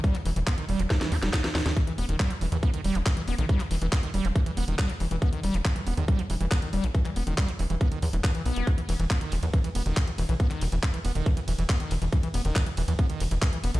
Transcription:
<<
  \new Staff \with { instrumentName = "Acid bass" } { \clef bass \time 4/4 \key e \minor \tempo 4 = 139 g16 e16 e16 e16 b16 dis16 g16 e16 e16 e16 fis'16 g16 dis16 e16 e16 dis16 | e16 e16 b16 dis16 g16 e16 e16 e16 b16 dis16 g16 e16 e16 e16 b16 dis16 | g16 e16 e16 e16 b16 dis16 g16 e16 e16 e16 b16 dis16 g16 e16 e16 e16 | b16 dis16 g16 e16 e16 e16 b16 dis16 g16 e16 e16 e16 b16 dis16 g16 e16 |
e16 e16 b16 dis16 g16 e16 e16 e16 b16 dis16 e16 e16 e16 e16 b8 | e16 e16 e16 e16 b16 dis16 e16 e16 e16 e16 b16 dis16 e16 e16 e16 e16 | b16 dis16 e16 e16 e16 e16 b16 dis16 e16 e16 e16 e16 b16 dis16 e16 e16 | e16 e16 b16 dis16 e16 e16 e16 e16 b16 dis16 e16 e16 e16 e16 b16 dis16 | }
  \new Staff \with { instrumentName = "Analog synth bass" } { \clef bass \time 4/4 \key e \minor r8 e,,16 e,,16 r8 e,,16 e,,16 r8 e,16 e,,16 r8 e,16 e,16 | r8 e,,16 e,,16 r8 e,,16 e,16 r8 e,,16 e,,16 r8 e,,16 b,,16 | r8 e,,16 e,,16 r8 e,,16 e,,16 r8 e,,16 e,,16 r8 e,,16 e,,16 | r8 e,,16 e,,16 r8 e,,16 e,16 r8 e,,16 e,,16 r8 e,,16 b,,16 |
r8 e,,16 e,,16 r8 e,,16 e,,16 r8 e,16 e,,16 r8 b,,16 e,,16 | r8 e,,16 e,,16 r8 e,,16 e,16 r8 e,,16 e,,16 r8 e,,16 b,,16 | r8 e,,16 e,,16 r8 e,,16 e,,16 r8 e,,16 e,,16 r8 e,,16 e,,16 | r8 e,,16 e,,16 r8 e,,16 e,16 r8 e,,16 e,,16 r8 e,,16 b,,16 | }
  \new DrumStaff \with { instrumentName = "Drums" } \drummode { \time 4/4 <hh bd>16 <hc hh>16 hho16 hh16 <hc hh bd>16 hh16 hho16 hh16 <hh bd sn>16 <hh sn>16 hho16 <hh sn>16 <hc hh bd sn>16 <hh sn>16 <hho sn>16 <hh sn>16 | <hh bd>16 hh16 hho16 hh16 <hc hh bd>16 hh16 hho16 hh16 <hh bd>16 hh16 hho16 hh16 <hc hh bd>16 hh16 hho16 hh16 | <hh bd>16 <hc hh>16 hho16 hh16 <hc hh bd>16 hh16 hho16 hh16 <hh bd>16 hh16 hho16 hh16 <hc hh bd>16 hh16 hho16 hh16 | <hh bd>16 hh16 hho16 hh16 <hc hh bd>16 hh16 hho16 hh16 <hh bd>16 hh16 hho16 hh16 <hc hh bd>16 hh16 hho16 hh16 |
<hh bd>16 <hc hh>16 hho16 hh16 <hc hh bd>16 hh16 hho16 hh16 <hh bd>16 hh16 hho16 hh16 <hc hh bd>16 hh16 hho16 hh16 | <hh bd>16 hh16 <hho cymr>16 hh16 <hc hh bd>16 hh16 <hho cymr>16 hh16 <hh bd>16 hh16 <hho cymr>16 hh16 <hc hh bd>16 hh16 <hho cymr>16 hh16 | <hh bd>16 <hc hh>16 <hho cymr>16 hh16 <hc hh bd>16 hh16 <hho cymr>16 hh16 <hh bd>16 hh16 <hho cymr>16 hh16 <hc hh bd>16 hh16 <hho cymr>16 hh16 | <hh bd>16 hh16 <hho cymr>16 hh16 <hc hh bd>16 hh16 <hho cymr>16 hh16 <hh bd>16 hh16 <hho cymr>16 hh16 <hc hh bd>16 hh16 <hho cymr>16 hh16 | }
>>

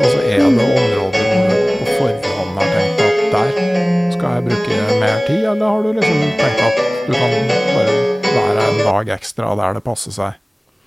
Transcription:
<<
  \new Staff \with { instrumentName = "Harpsichord" } { \time 4/4 \key fis \minor \tempo 4 = 81 << { b'8 d''8 e''8 fis''2~ fis''8 | eis''2.~ eis''8 r8 | fis''16 e''16 d''16 cis''16 d''8 e''8 fis''4 b'4 | } \\ { gis'4 b'8 cis''4. b'4 | gis'2.~ gis'8 r8 | r8 cis'16 e'16 d'8 cis'16 a16 b16 cis'16 d'8 fis'8 e'16 d'16 | } >> }
  \new Staff \with { instrumentName = "Harpsichord" } { \clef bass \time 4/4 \key fis \minor << { b8 a16 cis'16 b8 a16 fis16 gis16 a16 b8 d'8 cis'16 b16 | cis'16 a16 gis16 fis16 eis4 gis16 a16 b16 cis'4~ cis'16 | a2 fis4 gis4 | } \\ { b,4 gis,8 a,8 b,8 cis8 d8 e8 | cis2.~ cis8 r8 | fis,8 a,8 b,8 cis8 d8 cis8 b,8 d8 | } >> }
>>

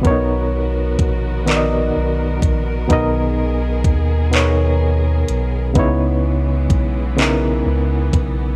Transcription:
<<
  \new Staff \with { instrumentName = "Reed electric piano" } { \time 6/8 \key b \major \tempo 4. = 42 <b, b cis' dis' ais' cis''>4 r8 <dis b dis' ais' d'' dis''>4 r8 | <b, b dis' ais' dis''>4 r8 <b, b dis' ais' cis''>4 r8 | <cis b dis' e' cis''>4 r8 <cis b dis' e' ais'>4 r8 | }
  \new Staff \with { instrumentName = "String section" } { \time 6/8 \key b \major << { fis'2. | gis'2. | e2. | } \\ { <dis b ais'>2.~ | <dis b ais'>2. | <cis gis b>2. | } >> }
  \new Staff \with { instrumentName = "Analog synth bass" } { \clef bass \time 6/8 \key b \major b,,4 ais,,4 b,,8 ais,,8 | b,,4 dis,4. b,,8 | cis,4 b,,4 cis,8 b,,8 | }
  \new DrumStaff \with { instrumentName = "Drums" } \drummode { \time 6/8 <hh bd>4 <hh bd>8 <hc hh>4 <hh bd>8 | <hh bd>4 <hh bd>8 <hc hh>4 hh8 | <hh bd>4 <hh bd>8 <hc hh>4 <hh bd>8 | }
>>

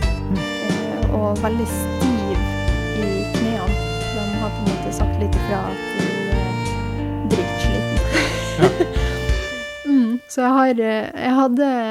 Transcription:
<<
  \new Staff \with { instrumentName = "Fiddle" } { \time 4/4 \key d \minor \tempo 4 = 91 e''8 d''4 r8 bes'8 c''4 d''8~ | d''8 e''8 d''8 f''2 r8 | f'8 a'4 bes'4 r8 d''4 | c''8 c''8 c''8 d''2 r8 | }
  \new Staff \with { instrumentName = "Steel-string acoustic guitar" } { \time 4/4 \key d \minor <g, d g bes d' bes'>8 <g bes d' bes'>8 <g, d g bes d' bes'>4 <g bes d' bes'>8 <g bes d' bes'>8 <g, d g bes d' bes'>8 <g bes d' bes'>8 | <a, d a d' f' a'>8 <a d' f' a'>8 <a, d a d' f' a'>4 <a d' f' a'>8 <a d' f' a'>8 <a, d a d' f' a'>8 <a d' f' a'>8 | <bes, d f bes d' bes'>8 <f bes d'>8 <bes, d f bes d'>4 <f bes d' bes'>8 <f bes d' bes'>8 <bes, d f bes d' bes'>8 <f bes d' bes'>8 | <a c' f' a'>8 <c' f' a'>8 <a c' f' a'>4 r2 | }
  \new Staff \with { instrumentName = "Clean electric guitar" } { \time 4/4 \key d \minor g,8 bes8 d'8 g8 bes8 d'8 g'8 d'8 | a,8 a8 d'8 d8 a8 d'8 f'8 d'8 | bes,8 bes8 d'8 d8 bes8 d'8 f'8 d'8 | a,8 a8 c'8 f8 r2 | }
  \new Staff \with { instrumentName = "Fingered electric bass" } { \clef bass \time 4/4 \key d \minor g,,8 r4 g,8 e,,4. g,,8 | a,,4. a,,4 a,,4 f,8 | bes,,8 r4 bes,8 g,,4. bes,8 | a,,4. b,,8 r2 | }
  \new DrumStaff \with { instrumentName = "Drums" } \drummode { \time 4/4 <hh bd>4 <hh sn>8 bd8 hh4 <hh sn>8 bd8 | <hh bd>4 <hh sn>8 bd8 hh4 <hh sn>8 bd8 | <hh bd>4 <hh sn>8 bd8 hh4 <hh sn>8 bd8 | <hh bd>4 <hh sn>8 bd8 <cymc bd>4 r4 | }
>>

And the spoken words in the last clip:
Mm. Eh, og veldig stiv i knærne. Så de har på en måte sagt litt ifra at vi er dritsliten. Ja. mm, så jeg har eh, Jeg hadde